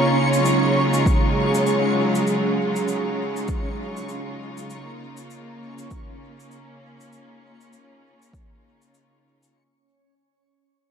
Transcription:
Already playing: string section C#3 A#3 C#4 D#4 F4, synth texture C#4 C#6
0.33 cabasa
0.38 string section F#3
0.42 string section G#3, cabasa
0.93 cabasa
1.06 kick, cabasa
1.54 cabasa
1.67 cabasa
2.15 cabasa
2.27 cabasa
2.76 cabasa
2.88 cabasa
3.37 cabasa
3.48 kick, cabasa
3.97 cabasa
4.09 cabasa
4.57 cabasa
4.70 cabasa
4.78 string section A#3
5.17 cabasa
5.30 cabasa
5.74 string section C#4, cabasa
5.91 kick, cabasa
6.40 cabasa
6.51 cabasa
7.00 cabasa
7.12 cabasa
7.61 cabasa
7.73 cabasa
8.22 cabasa
8.33 kick, cabasa
8.82 cabasa
8.94 cabasa
9.43 cabasa

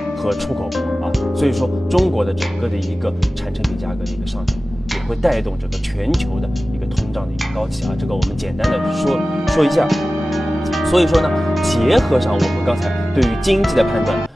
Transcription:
Already playing: analog synth bass D#2, tine electric piano G3 G#3 D4 D#4 D5 D#5
0.32 closed hi-hat
0.72 analog synth bass E2, tine electric piano C4 C5, closed hi-hat
1.14 analog synth bass F2, tine electric piano G#3 D#4 G4 G#4, kick, closed hi-hat
1.56 closed hi-hat
1.98 analog synth bass F2, kick, closed hi-hat
2.40 finger snap, closed hi-hat
2.82 closed hi-hat
3.22 analog synth bass F#1, kick, closed hi-hat
3.64 analog synth bass G1, tine electric piano F3 A3 A#3, kick, closed hi-hat
4.06 closed hi-hat
4.48 analog synth bass E1, kick, closed hi-hat
4.89 analog synth bass F1, finger snap, closed hi-hat
5.32 closed hi-hat
5.72 analog synth bass G#1, closed hi-hat
6.14 analog synth bass A1, tine electric piano C3 G3 B3, kick, closed hi-hat
6.56 closed hi-hat
6.97 analog synth bass A1, kick, closed hi-hat
7.39 finger snap, closed hi-hat
7.82 tine electric piano C3 G3 B3, closed hi-hat
8.22 analog synth bass E1, kick, closed hi-hat
8.63 analog synth bass F2, tine electric piano D#3 G3 G#3 D#4 D#5, clean electric guitar F3, string section D#4 F4 G5, kick, closed hi-hat
9.07 clean electric guitar D#4, closed hi-hat
9.47 analog synth bass D2, clean electric guitar G#3, tine electric piano D#4 D5, kick, closed hi-hat
9.90 analog synth bass D#2, tine electric piano D#3 G#3 G4, clean electric guitar D#4, snare, closed hi-hat
10.32 clean electric guitar G#3, closed hi-hat
10.73 analog synth bass E2, tine electric piano D#4 D#5, clean electric guitar G4, closed hi-hat
11.15 analog synth bass F2, tine electric piano D#3 G#3 D#4 G4 D#5, clean electric guitar F3, string section F5, kick, closed hi-hat
11.56 clean electric guitar D#4, closed hi-hat
11.97 analog synth bass F2, clean electric guitar G#3, kick, closed hi-hat
12.40 clean electric guitar D#4, snare, closed hi-hat
12.82 clean electric guitar G#3, closed hi-hat
13.22 analog synth bass F#1, clean electric guitar G4, kick, closed hi-hat
13.64 analog synth bass G1, tine electric piano F3 A3 A#3 F4 E5, clean electric guitar G3, string section F4 A4 G5 A5, kick, closed hi-hat
14.06 clean electric guitar F4, closed hi-hat

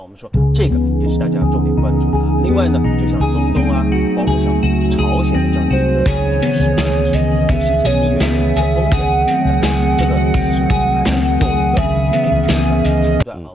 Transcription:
0.34 fingered electric bass C#2, clean electric guitar C#3 G#4, ambient pad E3 B3 C#4 D#4 G#4
0.70 fingered electric bass C#2, clean electric guitar B3
1.06 clean electric guitar D#4
1.41 fingered electric bass C#2, clean electric guitar G#4
1.77 fingered electric bass C#2, clean electric guitar D#4
2.12 fingered electric bass C#2, clean electric guitar G#4
2.48 fingered electric bass E2, clean electric guitar B3
2.84 fingered electric bass B1, clean electric guitar D#4
3.20 fingered electric bass C#2, ambient pad F#3 A3 C4, clean electric guitar G#4
3.55 fingered electric bass C#2, clean electric guitar C4
3.92 clean electric guitar F#4
4.27 fingered electric bass C#2, clean electric guitar G#4
4.63 fingered electric bass C#2, clean electric guitar F#4
4.99 fingered electric bass C#2, clean electric guitar G#4
5.33 fingered electric bass D#2, clean electric guitar C4
5.70 fingered electric bass C2, clean electric guitar F#4, soft synth lead C5
6.06 fingered electric bass C#2, clean electric guitar C#3 G#4, ambient pad D#3 E3 B3 C#4 G#4, soft synth lead C#5, kick, closed hi-hat
6.42 clean electric guitar B3, closed hi-hat
6.59 fingered electric bass C#2
6.77 fingered electric bass C#2, clean electric guitar G#4, snare, closed hi-hat
7.13 fingered electric bass C#2, soft synth lead D#5, closed hi-hat
7.49 fingered electric bass C#2, clean electric guitar B3, soft synth lead E5, kick, closed hi-hat
7.85 fingered electric bass B1, clean electric guitar G#4, soft synth lead C#5, closed hi-hat
8.20 fingered electric bass C#2, clean electric guitar B3, soft synth lead E5, snare, closed hi-hat
8.56 fingered electric bass C#2, clean electric guitar G#4, closed hi-hat
8.91 fingered electric bass C#2, ambient pad F#3 A3 C4 G#4, clean electric guitar G#4, soft synth lead F#5, kick, closed hi-hat
9.27 clean electric guitar C4, closed hi-hat
9.45 fingered electric bass C#2
9.62 fingered electric bass C#2, clean electric guitar G#4, snare, closed hi-hat
9.98 fingered electric bass C#2, clean electric guitar F#4, closed hi-hat
10.34 fingered electric bass C#2, clean electric guitar C4, kick, closed hi-hat
10.70 fingered electric bass C2, clean electric guitar G#4, kick, closed hi-hat
11.05 fingered electric bass C#2, clean electric guitar C4, snare, closed hi-hat
11.41 fingered electric bass C#2, clean electric guitar G#4, soft synth lead F#5, kick, closed hi-hat
11.77 fingered electric bass C#2, clean electric guitar C#3 G#4, ambient pad E3 B3 C#4, soft synth lead E5, kick, closed hi-hat
12.13 clean electric guitar B3, closed hi-hat
12.31 fingered electric bass C#2
12.48 fingered electric bass C#2, clean electric guitar G#4, snare, closed hi-hat
12.79 soft synth lead E5
12.84 fingered electric bass C#2, soft synth lead D#5, closed hi-hat

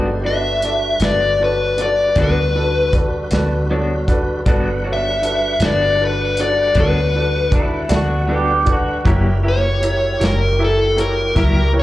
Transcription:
Already playing: fingered electric bass G1, tonewheel organ G#3 D#4 G4 C5, upright piano D4 F#4 A4 B4
0.21 tonewheel organ G3 D4 F#4 B4, upright piano D4 F#4, clean electric guitar D4 F#4
0.26 clean electric guitar B3, upright piano A4 B4, lead electric guitar E5
0.62 upright piano D4 F#4 A4 D5, closed hi-hat
1.00 fingered electric bass G1, upright piano D4 F#4 A4 B4, clean electric guitar D4 F#4, lead electric guitar D5, snare, closed hi-hat
1.04 clean electric guitar B3
1.40 upright piano D4 F#4 A4 C#5, lead electric guitar B4
1.77 upright piano D4 F#4 A4 D5, closed hi-hat
1.82 lead electric guitar D5
2.16 fingered electric bass D2, clean electric guitar G3 B3 D4 F#4, upright piano D4 F#4 A4 B4, kick, snare, closed hi-hat
2.22 lead electric guitar B4
2.55 upright piano D4 F#4 A4 B4
2.93 upright piano D4 F#4 A4 B4, kick, closed hi-hat
3.31 fingered electric bass D2, clean electric guitar B3 D4 F#4, upright piano D4 F#4 A4 B4, snare, closed hi-hat
3.70 clean electric guitar G3 B3 D4 F#4, upright piano D4 F#4 A4 C#5
4.08 upright piano D4 F#4 A4 B4, kick, closed hi-hat
4.46 fingered electric bass G1, clean electric guitar G3 B3 D4 F#4, tonewheel organ G3 D4 B4 F#5, upright piano D4 F#4 A4 B4, kick, closed hi-hat
4.83 clean electric guitar B3 D4 F#4, upright piano D4 F#4 A4 C#5
4.93 lead electric guitar E5
5.22 upright piano D4 F#4 A4 B4, closed hi-hat
5.60 fingered electric bass G1, upright piano D4 F#4 A4 B4, clean electric guitar D4 F#4, snare, closed hi-hat
5.64 clean electric guitar B3, lead electric guitar D5
6.00 upright piano D4 F#4 A4 B4
6.05 lead electric guitar B4
6.37 upright piano D4 F#4 A4 D5, closed hi-hat
6.41 lead electric guitar D5
6.75 fingered electric bass D2, clean electric guitar G3 B3 D4 F#4, upright piano D4 F#4 A4 C#5, kick, closed hi-hat
6.80 lead electric guitar B4
7.15 upright piano D4 F#4 A4 B4
7.51 upright piano D4 F#4 A4 D5, kick, closed hi-hat
7.55 clean electric guitar E4
7.89 fingered electric bass D2, clean electric guitar B3 D4 F#4, upright piano D4 F#4 A4 D5, snare, closed hi-hat
7.95 clean electric guitar F#4
8.27 clean electric guitar G3 B3 D4 F#4, upright piano D4 F#4 A4 B4
8.35 clean electric guitar G4
8.65 upright piano D4 F#4 A4 B4, kick, closed hi-hat
8.72 clean electric guitar F#4
9.05 fingered electric bass F#1, clean electric guitar F#3 A#3 E4 G4, upright piano E4 G4 A#4 C#5, tonewheel organ E4 F#4, kick, closed hi-hat
9.09 tonewheel organ G3 G4
9.43 clean electric guitar A#3 E4 G4, upright piano E4 G4 A#4 E5
9.48 lead electric guitar C#5
9.82 upright piano E4 G4 A#4 E5, closed hi-hat
10.19 fingered electric bass F#1, clean electric guitar A#3 E4 G4, upright piano E4 G4 A#4 C#5, closed hi-hat
10.24 lead electric guitar A#4, snare
10.59 upright piano E4 G4 A#4 E5
10.64 lead electric guitar A4
10.96 upright piano E4 G4 A#4 C#5, closed hi-hat
11.00 lead electric guitar A#4
11.35 fingered electric bass C#2, clean electric guitar F#3 A#3 E4 G4, upright piano E4 G4 A#4 E5, kick, snare, closed hi-hat
11.73 upright piano E4 G4 A#4 C#5
11.79 lead electric guitar C#5

